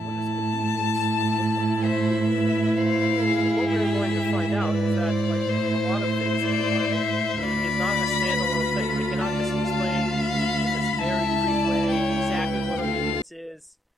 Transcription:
Already playing: cello A2, violin A5
0.00 viola E4
1.82 violin C5 E5
2.30 violin B4
2.77 violin C5 F5
3.24 violin G#4
3.68 cello G#2, violin E5
4.61 violin B4 D5
5.06 violin C5
5.49 cello A2, viola E4, violin C5
6.44 violin D5
6.92 violin E5
7.38 cello D2, viola F4, violin B5
7.42 violin D5
8.32 violin B4
8.79 violin A4
9.21 violin D5 A5
9.69 violin F5
10.09 violin B5
10.99 cello C#2, viola E4, violin E5 A5
11.47 violin D5
11.89 violin C#5 G5
12.38 violin B4
12.78 cello D2, viola F4, violin A4 F5

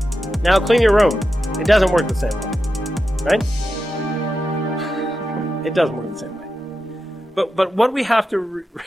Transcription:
Already playing: analog synth pad D#3 G#3 C4 G4
0.01 closed hi-hat
0.12 closed hi-hat
0.23 closed hi-hat
0.34 kick, closed hi-hat
0.45 closed hi-hat
0.56 closed hi-hat
0.67 closed hi-hat
0.78 kick, closed hi-hat
0.89 closed hi-hat
1.00 closed hi-hat
1.11 closed hi-hat
1.22 kick, closed hi-hat
1.33 closed hi-hat
1.44 closed hi-hat
1.54 closed hi-hat
1.65 kick, closed hi-hat
1.76 closed hi-hat
1.87 closed hi-hat
1.98 closed hi-hat
2.09 kick, closed hi-hat
2.20 closed hi-hat
2.31 closed hi-hat
2.42 closed hi-hat
2.53 kick, closed hi-hat
2.64 closed hi-hat
2.75 closed hi-hat
2.86 closed hi-hat
2.97 kick, closed hi-hat
3.08 closed hi-hat
3.19 closed hi-hat
3.30 closed hi-hat
3.41 analog synth pad D#3 A#3 D4 G4, kick, crash

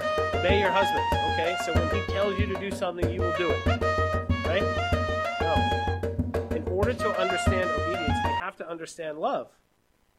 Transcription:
0.01 erhu D#5, cowbell
0.17 djembe slap
0.33 erhu F5, cowbell, djembe tone
0.49 erhu G#5, bombo low, djembe tone, djembe bass
0.65 erhu A#5, bombo rim, cowbell, djembe slap
0.82 erhu G#5, djembe tone
0.97 erhu A#5, djembe slap
1.12 erhu G#5, bombo rim, bombo low, cowbell, djembe slap, djembe tone, djembe bass
1.28 djembe tone
1.44 erhu F5, cowbell
1.60 bombo rim, djembe slap
1.75 erhu D#5, bombo low, cowbell, djembe slap, djembe tone, djembe bass
1.91 erhu C#5, cowbell, djembe tone
2.08 erhu C#5, djembe slap, djembe tone
2.22 cowbell, djembe tone
2.39 bombo low, djembe bass
2.55 bombo rim, cowbell, djembe slap
2.71 cowbell, djembe tone
3.02 bombo rim, bombo low, cowbell, djembe slap, djembe tone, djembe bass
3.19 erhu D#5, djembe tone
3.35 erhu C#5, cowbell
3.49 bombo rim, djembe slap, djembe tone
3.66 erhu F5, bombo low, cowbell, djembe tone, djembe bass
3.81 erhu D#5, cowbell, djembe tone
3.98 djembe slap, djembe tone
4.13 cowbell, djembe tone
4.29 erhu C#5, bombo low, djembe bass
4.44 erhu D#5, bombo rim, cowbell, djembe slap, djembe tone
4.60 cowbell, djembe tone
4.77 erhu F5, djembe tone
4.92 erhu D#5, bombo low, cowbell, djembe tone, djembe bass
5.08 djembe slap, djembe tone
5.25 erhu F5, cowbell, djembe slap
5.40 erhu G#5, bombo rim, djembe slap, djembe tone
5.55 bombo low, cowbell, djembe tone, djembe bass
5.71 cowbell, djembe tone
5.87 djembe tone
6.03 cowbell, djembe slap, djembe tone
6.18 bombo low, djembe bass
6.34 bombo rim, cowbell, djembe slap, djembe tone
6.51 cowbell, djembe slap, djembe tone
6.67 bombo rim, djembe slap, djembe tone
6.82 bombo rim, bombo low, cowbell, djembe slap, djembe bass
6.99 erhu D#5, djembe tone
7.14 erhu F5, cowbell
7.30 bombo rim, djembe slap
7.46 erhu D#5, bombo low, cowbell, djembe tone, djembe bass
7.62 erhu D#5, cowbell
7.78 djembe slap, djembe tone
7.93 erhu F5, cowbell, djembe tone
8.08 erhu G#5, bombo low, djembe bass
8.24 erhu A#5, bombo rim, cowbell, djembe slap, djembe tone

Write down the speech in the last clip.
Obey your husbands. Okay, so when he tells you to do something, you will do it, right? No. In order to understand obedience, we have to understand love.